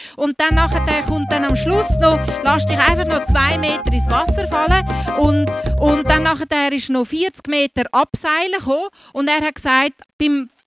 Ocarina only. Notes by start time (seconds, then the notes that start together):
0.51 G5
0.71 G#5
0.88 G#5
1.05 G5
1.28 F5
1.45 D#5
1.69 F5
1.88 D#5 F5
2.27 D5
2.45 D#5
2.70 F5
2.88 D#5
3.26 G5
3.32 G#5
3.41 G5
3.51 G#5
3.71 G#5
3.89 G5
4.12 F5
4.30 D#5
4.52 F5
4.70 G5
5.06 F5
5.24 D#5
6.04 C5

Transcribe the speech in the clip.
Und dann nachher kommt dann am Schluss noch, lass dich einfach noch zwei Meter ins Wasser fallen und, und dann nachher ist noch 40 Meter abseilen gekommen und er hat gesagt, beim